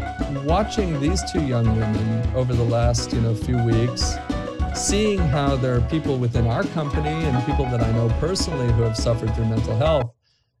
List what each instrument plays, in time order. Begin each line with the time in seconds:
Already playing: steel-string acoustic guitar G#2
0.02 honky-tonk piano F5, muted upright bass stroke
0.06 honky-tonk piano F#5, snare
0.18 upright bass A1, steel-string acoustic guitar A2, honky-tonk piano E5, snare, hi-hat pedal
0.34 honky-tonk piano C#5, muted upright bass stroke, snare
0.48 upright bass A#1, steel-string acoustic guitar A#2, honky-tonk piano E3 G3 C#4 F#5, kick, snare
0.57 honky-tonk piano F5, snare
0.63 honky-tonk piano F#5, muted upright bass stroke, snare
0.76 upright bass C2, steel-string acoustic guitar E3 G3 C#4 E4, honky-tonk piano E5, snare, hi-hat pedal
0.93 honky-tonk piano E3 G3 C#4 C#5, muted upright bass stroke, snare
1.06 upright bass C#2, steel-string acoustic guitar G2, honky-tonk piano F#5, kick, snare
1.18 honky-tonk piano F5, muted upright bass stroke
1.22 honky-tonk piano F#5, snare
1.35 upright bass D#2, steel-string acoustic guitar F#2, honky-tonk piano E5, snare, hi-hat pedal
1.52 honky-tonk piano C#5, snare
1.64 steel-string acoustic guitar E2, upright bass E2, honky-tonk piano E3 G#3 B3 F#5, kick, snare
1.74 snare
1.80 honky-tonk piano G#4 E5, muted upright bass stroke, snare
1.93 upright bass F#2, steel-string acoustic guitar E3 G#3 B3 E4, snare, hi-hat pedal
2.09 muted upright bass stroke, snare
2.23 upright bass G#2, steel-string acoustic guitar B2, kick, snare
2.38 muted upright bass stroke, snare
2.52 upright bass E2, steel-string acoustic guitar E3 G#3 B3 E4, snare, hi-hat pedal
2.67 steel-string acoustic guitar B3 E4, muted upright bass stroke, snare
2.82 upright bass B1, steel-string acoustic guitar B2, kick, snare
2.98 honky-tonk piano D#3 F#3 B3, muted upright bass stroke, snare
3.12 upright bass C#2, steel-string acoustic guitar F#3 B3 D#4 F#4, snare, hi-hat pedal
3.26 steel-string acoustic guitar D#4 F#4, snare
3.41 upright bass D#2, steel-string acoustic guitar F#2, kick, snare
3.53 honky-tonk piano F5, muted upright bass stroke, snare
3.58 honky-tonk piano F#5
3.71 upright bass G#1, steel-string acoustic guitar F#3 B3 D#4 F#4, honky-tonk piano D5, snare, hi-hat pedal
3.85 steel-string acoustic guitar D#4 F#4, honky-tonk piano C#5, snare
4.00 upright bass F#1, steel-string acoustic guitar B2, honky-tonk piano D#3 F#3 B3 F#5, kick, snare
4.12 honky-tonk piano F5, snare
4.16 honky-tonk piano F#5
4.29 upright bass G#1, steel-string acoustic guitar F#3 B3 D#4 F#4, honky-tonk piano D5, snare, hi-hat pedal
4.45 steel-string acoustic guitar D#4 F#4, honky-tonk piano C#5, muted upright bass stroke, snare
4.59 upright bass A1, steel-string acoustic guitar F#2, honky-tonk piano F#5, kick, snare
4.67 snare
4.72 honky-tonk piano D#3 F#3 B3 F5, snare
4.76 honky-tonk piano F#5
4.88 upright bass B1, steel-string acoustic guitar B2, honky-tonk piano D5, snare, hi-hat pedal
5.03 honky-tonk piano C#5, muted upright bass stroke, snare
5.17 upright bass A1, steel-string acoustic guitar A2, honky-tonk piano E3 A3 C#4 F#5, kick, snare
5.32 honky-tonk piano C#5 E5, muted upright bass stroke, snare
5.46 upright bass C#2, steel-string acoustic guitar E3 A3 C#4 E4, snare, hi-hat pedal
5.60 steel-string acoustic guitar C#4 E4, muted upright bass stroke, snare
5.74 upright bass E2, steel-string acoustic guitar G#2, kick, snare
5.90 honky-tonk piano E3 A3 C#4, muted upright bass stroke, snare
6.04 steel-string acoustic guitar F#2, upright bass A2, snare, hi-hat pedal
6.20 muted upright bass stroke, snare
6.33 steel-string acoustic guitar E2, upright bass E2, honky-tonk piano E3 G#3 B3, kick, snare
6.49 muted upright bass stroke, snare
6.62 upright bass G#2, steel-string acoustic guitar E3 G#3 B3 E4, snare, hi-hat pedal
6.76 steel-string acoustic guitar B3 E4, muted upright bass stroke, snare
6.85 honky-tonk piano C#6
6.90 steel-string acoustic guitar B2, upright bass B2, honky-tonk piano D#3 F#3 B3, kick, snare
6.95 honky-tonk piano G#5
7.04 honky-tonk piano F#5, upright piano F#5
7.08 muted upright bass stroke, snare
7.13 honky-tonk piano C#6
7.20 upright bass D#2, steel-string acoustic guitar F#3 B3 D#4 F#4, honky-tonk piano G#5, snare, hi-hat pedal
7.33 steel-string acoustic guitar D#4 F#4, honky-tonk piano D#5 F#5, upright piano G#5
7.38 snare
7.49 upright bass B1, steel-string acoustic guitar E2, honky-tonk piano B4 E5 G#5, upright piano G#5, kick, snare
7.64 honky-tonk piano B4 E5 G#5, upright piano F#5, muted upright bass stroke, snare
7.79 upright bass G#1, steel-string acoustic guitar E3 G#3 B3 E4, honky-tonk piano B4 E5 G#5, upright piano E5, kick, snare, hi-hat pedal
7.94 steel-string acoustic guitar B3 E4, honky-tonk piano B4 E5 B5, upright piano C#5, muted upright bass stroke, snare
8.09 upright bass E1, steel-string acoustic guitar B2, honky-tonk piano B4 E5 G#5, kick, snare
8.18 snare
8.24 honky-tonk piano B4 E5 G#5, muted upright bass stroke, snare
8.33 snare
8.38 upright bass F#1, steel-string acoustic guitar E3 G#3 B3 E4, honky-tonk piano B4 E5 G#5, kick, snare, hi-hat pedal
8.52 upright piano B4, honky-tonk piano B4 E5 G#5, snare
8.68 upright bass G#1, steel-string acoustic guitar E2, honky-tonk piano B4 E5 G#5, kick, snare
8.82 honky-tonk piano B4 E5 B5, upright piano E5, muted upright bass stroke, snare
8.98 upright bass B1, steel-string acoustic guitar E3 G#3 B3 E4, honky-tonk piano B4 E5 G#5, kick, snare, hi-hat pedal
9.12 steel-string acoustic guitar B3 E4, honky-tonk piano B4 E5 G#5, muted upright bass stroke, snare
9.26 upright bass C#2, steel-string acoustic guitar B2, honky-tonk piano B4 E5 G#5, kick, snare
9.36 snare
9.40 honky-tonk piano B4 E5 G#5, muted upright bass stroke, snare
9.56 upright bass D#2, steel-string acoustic guitar E3 G#3 B3 E4, honky-tonk piano B4 E5 B5, kick, snare, hi-hat pedal
9.69 steel-string acoustic guitar E4, honky-tonk piano B4 E5 G#5, snare
9.74 steel-string acoustic guitar B3
9.85 upright bass E2, steel-string acoustic guitar E2, honky-tonk piano B4 E5 G#5, upright piano E5, kick, snare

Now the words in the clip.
watching these two young women over the last you know few weeks seeing how there are people within our company and people that i know personally who have suffered through mental health